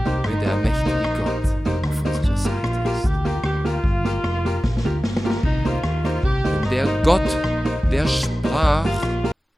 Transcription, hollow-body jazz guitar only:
0.06 A#3 D#4 G4
0.46 A#3 D#4 G4
0.86 A#3 D#4 G4
1.04 muted hollow-body jazz guitar stroke
1.26 A#3 D#4 G4
1.66 A#3 D#4 G4
2.05 A#3 D#4 G4
2.45 A#3 F4 G4
2.63 muted hollow-body jazz guitar stroke
2.85 A#3 F4 G4
3.25 A#3 F4 G4
3.65 A#3 F4 G4
4.05 A#3 F4 G4
4.23 muted hollow-body jazz guitar stroke
4.45 A#3 F4 G4
4.85 A#3 F4 G4
5.25 A#3 F4 G4
5.65 A#3 D#4 G4
5.83 muted hollow-body jazz guitar stroke
6.04 A#3 D#4 G4
6.44 A#3 D#4 G4
6.84 A#3 D#4 G4
7.25 A#3 D#4 G4
7.44 muted hollow-body jazz guitar stroke
7.65 A#3 D#4 G4
8.04 A#3 D#4 G4
8.44 A#3 D#4 G4
8.85 A#3 F4 G4
9.03 muted hollow-body jazz guitar stroke
9.24 A#3 F4 G4

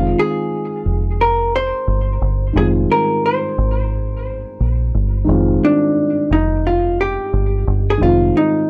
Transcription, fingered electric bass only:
Already playing: F1
0.86 F1
1.88 G1
2.21 G1
2.56 F1
3.58 G#1
4.60 A#1
4.95 G1
5.28 F1
6.31 F1
7.33 G1
7.67 G1
8.01 F1

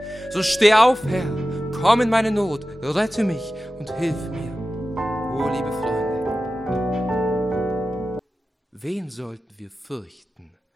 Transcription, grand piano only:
Already playing: G1 G3 D4 F#4 B4
1.02 F#1 A3 D#4 F#4
1.08 A4
3.14 G#4 B4 D#5
3.87 G4 C5 E5 G5
4.11 A1
4.32 E4
4.56 A3
4.78 C4
4.97 E4 C5 F#5 A5 C6
5.21 C4
5.39 A3 B4 E5 G5 B5
5.64 C4
5.83 E4 A4 D5 F#5 A5
6.06 C4
6.25 A3 G4 C5 E5 G5
6.50 C4
6.66 B1 F#4 B4 D5 F#5
6.88 D4
7.09 A3 A4 D5 F#5 A5
7.32 D4
7.52 A3 F#4 B4 D5 F#5
7.75 D4
7.96 A3

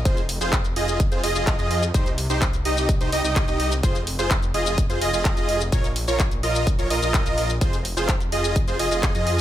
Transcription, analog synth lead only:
0.05 C5
0.41 C5
0.76 D#5
1.12 C5
1.24 D#5
1.35 D#5
1.59 D#5
1.94 C5
2.30 C5
2.65 D#5
3.01 C5
3.13 D#5
3.24 D#5
3.48 D#5
3.83 C5
4.19 C5
4.54 D#5
4.90 C5
5.02 D#5
5.13 D#5
5.37 D#5
5.72 C#5
6.08 C#5
6.43 D#5
6.79 C#5
6.90 D#5
7.02 D#5
7.26 D#5
7.61 C5
7.97 C5
8.32 D#5
8.68 C5
8.79 D#5
8.91 D#5
9.15 D#5

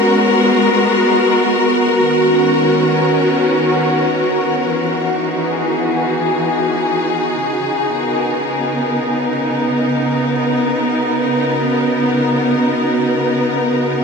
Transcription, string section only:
Already playing: G#3 B3 C#4 F#4 A#4
2.06 D#3
2.24 C#4
4.71 E3
4.90 D#4
5.42 G#4
7.43 C#3
7.87 B3
7.93 A#4

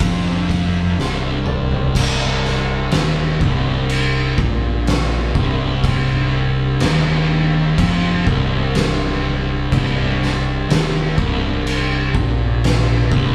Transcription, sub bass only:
0.00 F1
0.98 C1
1.95 C1
2.93 D#1
3.41 C1
4.38 A#1
5.35 C1
6.82 D#1
7.78 F1
8.27 C1
9.73 C1
10.70 D#1
11.18 C1
12.15 A#1
13.12 C1

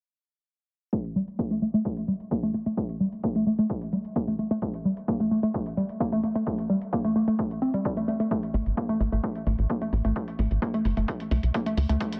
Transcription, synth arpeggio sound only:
0.93 A3
1.16 G3
1.39 A#3
1.51 A3
1.62 A3
1.74 A3
1.85 A3
2.08 G3
2.31 A#3
2.43 A3
2.54 A3
2.66 A3
2.77 A3
3.00 G3
3.24 A#3
3.36 A3
3.47 A3
3.59 A3
3.70 A3
3.93 G3
4.16 A#3
4.28 A3
4.39 A3
4.51 A3
4.62 A3
4.85 G3
5.08 A#3
5.20 A3
5.31 A3
5.43 A3
5.54 A3
5.77 G3
6.00 A#3
6.12 A3
6.24 A3
6.35 A3
6.47 A3
6.70 G3
6.93 A#3
7.05 A3
7.16 A3
7.28 A3
7.39 A3
7.62 C4
7.74 G3
7.85 G3
7.97 A3
8.08 A3
8.20 A3
8.31 A3
8.54 A3
8.77 A#3
8.89 A3
9.00 A3
9.12 A3
9.24 A3
9.47 A3
9.70 A#3
9.82 A3
9.93 A3
10.05 A3
10.16 A3
10.39 A3
10.62 A#3
10.74 A3
10.85 A3
10.97 A3
11.08 A3
11.31 A3
11.54 A#3
11.66 A3
11.77 A3
11.89 A3
12.00 A3

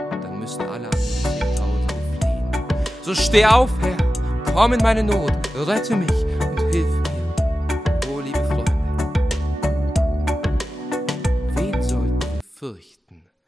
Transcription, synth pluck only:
0.11 F#3 A3 D4 F#4
0.59 F#3 A3 D4 F#4
1.24 D3 F#3 B3 D4 F#4
1.89 D3 F#3 B3 D4 F#4
2.53 D4 F#4
2.69 D3 F#3 B3 D4 F#4
3.18 D4 F#4
3.34 D3 F#3 B3 D4 F#4
3.82 D3 F#3 B3 D4 F#4
4.47 D3 F#3 B3 D4 F#4
5.11 D4 F#4
5.27 D3 F#3 B3 D4 F#4
5.76 D4 F#4
5.92 D3 F#3 B3 D4 F#4
6.40 D3 F#3 A3 D4 F#4
7.05 D3 F#3 A3 D4 F#4
7.69 D4 F#4
7.85 D3 F#3 A3 D4 F#4
8.34 D4 F#4
8.50 D3 F#3 A3 D4 F#4
8.98 D3 F#3 A3 D4 F#4
9.63 D3 F#3 A3 D4 F#4
10.27 D4 F#4
10.43 D3 F#3 A3 D4 F#4
10.92 D4 F#4
11.08 D3 F#3 A3 D4 F#4
11.56 D3 F#3 B3 D4 F#4
12.21 D3 F#3 B3 D4 F#4

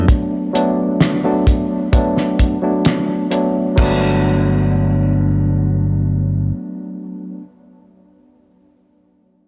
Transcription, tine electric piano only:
Already playing: F#3 A3 B3 D4
0.53 F#3 A3 B3 D4
1.24 F#3 A3 B3 D4
1.92 F#3 A3 B3 D4
2.62 F#3 A3 B3 D4
3.31 F#3 A3 B3 D4
3.76 F#3 A3 B3
3.80 D4

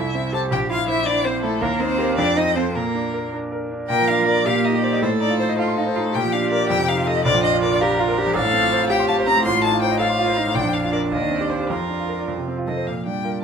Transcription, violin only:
Already playing: E5
0.34 A5
0.52 G5
0.70 F5
0.89 E5
1.06 D5
1.25 C5
1.43 A4
1.61 A#4
1.80 C5
2.17 D5
2.37 D#5
2.55 C5
2.75 A#4
3.89 G5
4.08 F5
4.27 D5
4.46 F5
4.64 D#5
4.83 D5
5.02 C5
5.21 D5
5.39 C5
5.58 A4
6.14 G5
6.33 F5
6.51 D5
6.69 G5
6.88 F5
7.07 D#5
7.25 D5
7.43 D#5
7.62 D5
7.81 A#4
8.35 F5
8.90 G5
9.08 A5
9.26 A#5
9.45 C6
9.64 A5
9.82 G5
10.00 F5
10.55 G5
10.73 F5
10.93 D5
11.12 D#5
11.50 C5
11.69 A#4
12.67 D#5
12.87 F5
13.06 G5

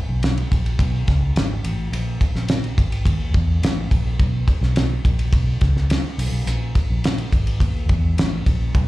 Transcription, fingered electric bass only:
0.09 B1
0.52 A#1
0.79 B1
1.08 C#2
1.36 G#1
1.64 A1
1.92 A#1
2.35 A#1
2.78 G#1
3.06 D#2
3.34 E2
3.63 A1
3.91 A#1
4.19 B1
4.61 B1
5.05 A#1
5.33 B1
5.62 C#2
6.18 B1
6.32 B1
6.46 A#1
6.90 A#1
7.32 G#1
7.61 D#2
7.89 E2
8.17 A1
8.46 A#1
8.75 B1

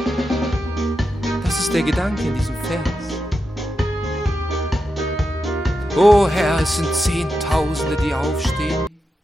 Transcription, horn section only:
0.05 G#4
0.29 G4
0.52 G4
1.26 D#4
1.48 G4
1.79 F4
2.11 D#4
2.42 D#4
3.79 G#4
4.26 G4
4.98 D#4
5.45 F4
5.91 G4
7.31 G4
7.78 A#4
8.48 C5

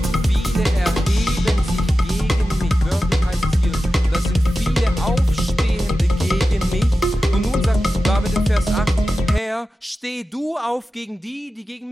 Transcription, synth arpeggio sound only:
0.04 F3
0.14 D#3
0.24 F3
0.35 F3
0.55 F3
0.65 G4
0.86 F3
0.96 F3
1.06 F3
1.17 F3
1.27 D#3
1.37 F3
1.48 F3
1.58 D#3
1.68 F3
1.78 F3
1.89 D#3
1.99 F3
2.09 F3
2.19 D#3
2.30 F3
2.40 F3
2.50 D#3
2.61 F3
2.71 F3
2.81 D#3
2.91 F3
3.02 F3
3.12 D#3
3.22 F3
3.32 F3
3.43 D#3
3.53 F3
3.63 F3
3.74 D#3
3.84 F3
3.94 F3
4.04 D#3
4.15 F3
4.25 F3
4.35 D#3
4.45 F3
4.56 F3
4.66 D#3
4.76 F3
4.87 F3
4.97 D#3
5.07 F3
5.17 F3
5.28 D#3
5.38 F3
5.48 F3
5.58 D#3
5.69 F3
5.79 F3
5.89 D#3
6.00 F3
6.10 F3
6.20 D#3
6.30 F3
6.41 F3
6.51 D#3
6.61 F3
6.71 F3
6.82 D#3
6.92 F3
7.02 F4
7.23 G4
7.33 G3
7.54 F3
7.64 F3
7.74 G#3
7.85 F3
7.95 F3
8.05 G#3
8.15 F3
8.26 F3
8.36 G#3
8.46 F3
8.56 F3
8.67 G#3
8.77 F3
8.87 F3
8.97 G#3
9.08 F3
9.18 F3
9.28 G#3

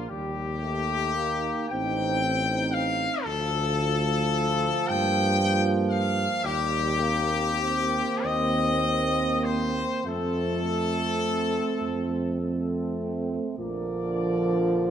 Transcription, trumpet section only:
0.09 G4
1.68 G5
2.72 F5
3.23 A4
4.88 G5
5.91 F5
6.44 G4
8.23 D#5
9.44 C5
10.06 A4
13.58 D5

